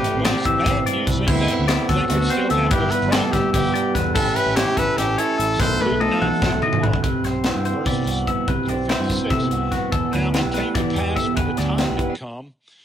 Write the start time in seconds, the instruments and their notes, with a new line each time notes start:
Already playing: clean electric guitar A2 D4 B4, trumpet G4
0.04 clean electric guitar A3, closed hi-hat
0.15 fingered electric bass A1, clean electric guitar C4
0.23 clean electric guitar D4 D5, trumpet G4, snare, closed hi-hat
0.45 fingered electric bass A1, clean electric guitar E3 E5, kick, closed hi-hat
0.66 fingered electric bass A1, clean electric guitar C4, kick, snare, closed hi-hat
0.86 clean electric guitar D4 D5, closed hi-hat
1.07 fingered electric bass C2, clean electric guitar E3 B4, kick, closed hi-hat
1.26 fingered electric bass D2, clean electric guitar D3 B3 C4 C5, trumpet E4, kick, crash
1.48 clean electric guitar B3, closed hi-hat
1.59 fingered electric bass D2
1.68 clean electric guitar C4 D5, trumpet E4, snare, closed hi-hat
1.88 fingered electric bass D2, clean electric guitar F#3 A4, trumpet F#4, kick, closed hi-hat
2.08 fingered electric bass D2, clean electric guitar B3, trumpet F#4, closed hi-hat
2.30 clean electric guitar C4 C5, closed hi-hat
2.50 fingered electric bass D2, clean electric guitar D3 E5, trumpet A4, closed hi-hat
2.70 fingered electric bass G1, clean electric guitar G2 B3 D4 E4 B4, trumpet G4, kick, closed hi-hat
2.91 clean electric guitar B3, trumpet B4, closed hi-hat
3.02 fingered electric bass G1
3.12 clean electric guitar D4 D5, trumpet A4, snare, closed hi-hat
3.32 fingered electric bass G1, clean electric guitar G3 E5, trumpet G4, kick, snare, closed hi-hat
3.53 fingered electric bass G1, clean electric guitar B3, trumpet G4, kick, closed hi-hat
3.74 clean electric guitar D4 D5, closed hi-hat
3.95 fingered electric bass E2, clean electric guitar D3 B4, kick, snare, closed hi-hat
4.14 fingered electric bass A1, clean electric guitar A2 C#4 E4 G4 B4, trumpet A4, kick, crash
4.36 clean electric guitar C#4, trumpet B4, closed hi-hat
4.46 fingered electric bass A1
4.56 clean electric guitar E4 C#5, trumpet G4, snare, closed hi-hat
4.76 fingered electric bass A1, clean electric guitar E3 A4, trumpet B4, kick, snare, closed hi-hat
4.97 fingered electric bass A1, clean electric guitar C#4, trumpet G4, snare, closed hi-hat
5.18 clean electric guitar E4 C#5, trumpet A4, closed hi-hat
5.38 fingered electric bass A1, clean electric guitar E3 E5, closed hi-hat
5.59 fingered electric bass B1, clean electric guitar B2 A3 D#4 A4 B4, trumpet C5, kick, closed hi-hat
5.81 clean electric guitar A3, trumpet B4, high tom
5.91 fingered electric bass B1
6.00 clean electric guitar D#4 D#5, trumpet A4, high tom
6.22 fingered electric bass B1, clean electric guitar F#3 F#5, mid tom
6.42 fingered electric bass B1, clean electric guitar A3, kick, snare
6.52 mid tom
6.62 clean electric guitar D#4 D#5, mid tom
6.73 floor tom
6.83 fingered electric bass B1, clean electric guitar F#2 B4, floor tom
6.93 kick
7.04 fingered electric bass C2, clean electric guitar C3 B4, kick, closed hi-hat
7.23 fingered electric bass B1, clean electric guitar C4 C5, snare, closed hi-hat
7.44 clean electric guitar E3 F#4, snare, closed hi-hat
7.55 fingered electric bass G2
7.65 clean electric guitar C4 C5, closed hi-hat
7.86 fingered electric bass C3, clean electric guitar B3 D5, kick, closed hi-hat
8.06 fingered electric bass C2, clean electric guitar G2 F#4, closed hi-hat
8.27 clean electric guitar B3 E5, kick, closed hi-hat
8.47 fingered electric bass C2, clean electric guitar C3 B4, kick, closed hi-hat
8.67 fingered electric bass B1, clean electric guitar C4 D5, closed hi-hat
8.88 clean electric guitar E3 E4 C5, snare, closed hi-hat
8.99 fingered electric bass G2, clean electric guitar F#4
9.10 clean electric guitar C4, kick, snare, closed hi-hat
9.30 fingered electric bass C3, clean electric guitar A3 E5, kick, snare, closed hi-hat
9.40 clean electric guitar B3
9.51 fingered electric bass C2, clean electric guitar G2 F#4, closed hi-hat
9.72 clean electric guitar B3 F#4, kick, snare, closed hi-hat
9.92 clean electric guitar E2 A4, fingered electric bass E2, kick, closed hi-hat
10.13 fingered electric bass D2, clean electric guitar D4 B4, closed hi-hat
10.34 clean electric guitar E3 G4, snare, closed hi-hat
10.44 fingered electric bass B1
10.54 clean electric guitar D4 B4, snare, closed hi-hat
10.75 fingered electric bass E3, clean electric guitar B3 D5, kick, snare, closed hi-hat
10.94 fingered electric bass E2, clean electric guitar B2 G4, closed hi-hat
11.15 clean electric guitar A3 E5, kick, closed hi-hat
11.26 clean electric guitar B3
11.36 clean electric guitar E2 B4, fingered electric bass E2, kick, closed hi-hat
11.57 fingered electric bass D2, clean electric guitar D4 D5, snare, closed hi-hat
11.77 clean electric guitar E3 G4 B4, snare, closed hi-hat
11.89 fingered electric bass B1
11.98 clean electric guitar B3, kick, closed hi-hat
12.10 clean electric guitar D4